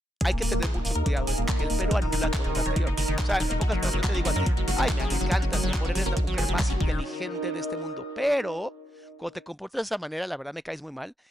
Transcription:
0.21 D#4 G#4 A#4, kick, closed hi-hat
0.32 D#1 A#3, closed hi-hat
0.42 D#1 A#3, open hi-hat
0.53 D#1 A#3 D#5, closed hi-hat
0.63 G#4, kick, clap, closed hi-hat
0.74 D#1 A#3, closed hi-hat
0.84 D#1 A#3 A#4, open hi-hat
0.95 D#2 A#4, closed hi-hat
1.06 A#3, kick, closed hi-hat
1.17 D#1 A#3, closed hi-hat
1.27 D#1 G#4, open hi-hat
1.38 D#1 A#3, closed hi-hat
1.49 A#3, kick, clap, closed hi-hat
1.59 D#1 A#4, closed hi-hat
1.70 D#1 A#3, open hi-hat
1.80 D#1 A#3, closed hi-hat
1.91 C#3 A#4, kick, closed hi-hat
2.02 D#1 D#3 D#4, closed hi-hat
2.12 D#1 D#3 D#4, open hi-hat
2.23 D#1 A#3 D#4, closed hi-hat
2.34 D#3 A#4, kick, clap, closed hi-hat
2.44 D#1 D#3 D#4, closed hi-hat
2.55 D#1 C#3 D#4, open hi-hat
2.66 D#1 D#3 C#5, closed hi-hat
2.76 D#3 D#4, kick, closed hi-hat
2.87 F#1 A#3 D#4, closed hi-hat
2.97 F#1 D#3 A#4, open hi-hat
3.08 F#1 D#3 D#4
3.19 C#3 D#4, kick, clap, closed hi-hat
3.29 D#1 D#3 A#4, closed hi-hat
3.40 D#1 D#3 D#4, open hi-hat
3.51 D#1 A#3 D#4, closed hi-hat
3.61 F#3 C#4 F#4, kick, closed hi-hat
3.72 F#1 F#3, closed hi-hat
3.80 F#1 F3 F#3 F#4, open hi-hat
3.93 F#1 F#3, closed hi-hat
4.04 F#3 F#4, kick, clap, closed hi-hat
4.14 F#1 F#3 C#4, closed hi-hat
4.25 F#1 F#3, open hi-hat
4.36 F#2 F#3 A#3 A#4, closed hi-hat
4.46 F3 F#3, kick, closed hi-hat
4.57 F#1 F#3, closed hi-hat
4.68 F#1 F#3 A#3 F#4, open hi-hat
4.78 F#1 F#3 A#3 C#4, closed hi-hat
4.89 F#3, kick, clap, closed hi-hat
5.00 F#1 F#3 G#4, closed hi-hat
5.10 F#1 F3 F#3, open hi-hat
5.15 C#5
5.21 F#1 F#3, closed hi-hat
5.32 F#3 F#4, kick, closed hi-hat
5.42 F#1 F#3 C#4, closed hi-hat
5.53 F#1 F#3 G#3, open hi-hat
5.63 F#1 F#3
5.74 F3 F#4, kick, clap, closed hi-hat
5.85 F#1 F#3, closed hi-hat
5.95 F#1 F#3, open hi-hat
6.06 F#1 C#4 A#4, closed hi-hat
6.17 F#3, kick, closed hi-hat
6.27 G#1 F#3, closed hi-hat
6.38 F#1 F3 G#4, open hi-hat
6.49 F#1 F#3, closed hi-hat
6.59 F#3, kick, clap, closed hi-hat
6.70 F#1 C#4 F#4, closed hi-hat
6.80 D#1 D#3 D#4, kick
6.87 A#4
7.15 D#5

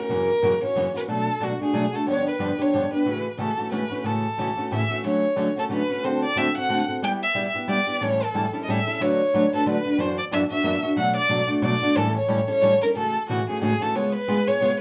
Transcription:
Already playing: A#4
0.09 F#2 C#3 E3 A#3 C#4 F#4
0.42 F#2 C#3 E3 A#3 C#4 F#4
0.62 E3 A#3 C#4 F#4 C#5
0.75 F#2 C#3 E3 A#3 C#4 F#4
0.94 E3 A#3 C#4 F#4 B4
1.08 B2 F#3 A3 D4 F#4 A4
1.40 B2 F#3 A3 D4 F#4
1.59 A3 D4 F#4 G#4
1.73 B2 F#3 A3 D4 F#4
1.93 A3 D4 F#4 A4
2.07 G2 D3 F3 B3 D4 G4 C#5
2.28 B4
2.39 G2 D3 F3 B3 D4 G4
2.58 F3 B3 D4 G4 C#5
2.73 G2 D3 F3 B3 D4 G4
2.92 F3 B3 D4 G4 B4
3.06 A2 C#3 E3 A3 C#4 F#4
3.38 A2 C#3 E3 A3 C#4 F#4 A4
3.58 E3 A3 C#4 F#4
3.72 A2 C#3 E3 A3 C#4 F#4 B4
3.90 E3 A3 C#4 F#4
4.04 A2 C#3 E3 A3 C#4 F#4 A4
4.38 A2 C#3 E3 A3 C#4 F#4
4.57 E3 A3 C#4 F#4
4.71 A2 C#3 E3 A3 C#4 F#4 E5
4.91 E3 A3 C#4 F#4
5.04 D3 F#3 A3 C#4 F#4 C#5
5.36 D3 F#3 A3 C#4 F#4
5.56 A3 C#4 F#4 A4
5.69 D3 F#3 A3 C#4 F#4
5.73 B4
5.89 A3 C#4 F#4
6.03 D3 A3 C4 F#4 A4 C5
6.24 D5
6.36 D3 A3 C4 F#4 A4 E5
6.56 C4 F#4 A4 F#5
6.69 D3 A3 C4 F#4 A4
6.88 C4 F#4 A4
7.02 G3 B3 E4 G4 G5
7.23 E5
7.35 G3 B3 E4 G4
7.54 B3 E4 G4
7.68 G3 B3 E4 G4 D5
7.87 B3 E4 G4
8.01 A2 E3 G3 C#4 E4 A4 C#5
8.23 A4
8.34 A2 E3 G3 C#4 E4 A4
8.52 G3 C#4 E4 A4
8.63 D#5
8.68 A2 E3 G3 C#4 E4 A4 E5
8.87 G3 C#4 E4 A4
9.00 D3 F#3 A3 D4 F#4 B4 C#5
9.34 D3 F#3 A3 D4 F#4 B4
9.53 A3 D4 F#4 A4 B4
9.66 D3 F#3 A3 D4 F#4 B4
9.84 A3 D4 F#4 B4
9.98 F#2 E3 A#3 D4 F#4 C5
10.18 D5
10.31 F#2 E3 A#3 D4 F#4 E5
10.51 A#3 D4 F#4 E5
10.63 F#2 E3 A#3 D4 F#4
10.83 A#3 D4 F#4
10.96 B2 F#3 A3 D4 F#4 F#5
11.16 D5
11.29 B2 F#3 A3 D4 F#4
11.47 A3 D4 F#4
11.62 B2 F#3 A3 D4 F#4 D5
11.82 A3 D4 F#4
11.96 A2 E3 G3 C#4 E4 A4
12.17 C#5
12.28 A2 E3 G3 C#4 E4 A4
12.48 G3 C#4 E4 A4 C#5
12.61 A2 E3 G3 C#4 E4 A4
12.82 G3 C#4 E4 A4 A#4
12.96 A2 C#3 E3 A3 C#4 F#4 A4
13.29 A2 C#3 E3 A3 C#4 F#4
13.49 E3 A3 C#4 F#4 G#4
13.61 A2 C#3 E3 A3 C#4 F#4 G#4
13.80 E3 A3 C#4 F#4 A4
13.95 C#3 G#3 B3 F4 G#4 C#5
14.15 B4
14.28 C#3 G#3 B3 F4 G#4
14.48 B3 F4 G#4 C#5
14.61 C#3 G#3 B3 F4 G#4

